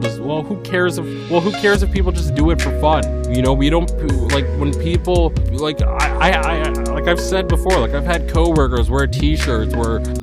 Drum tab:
HH |----------------|x---x---x---x-xx|x---x-o-x---x-xx|x---x---x---x-xx|
CP |----------------|--------x-------|--------x-------|--------x-------|
SD |----------------|-----------r----|------r---------|-----------r----|
BD |----------------|o-o---o---------|------o-------o-|o-o---o---------|

HH |x---x---x---x-xx|x---x---x---x-xx|
CP |--------x-------|--------x-------|
SD |---r--r---------|-----------r----|
BD |------o-------o-|o-o---o---------|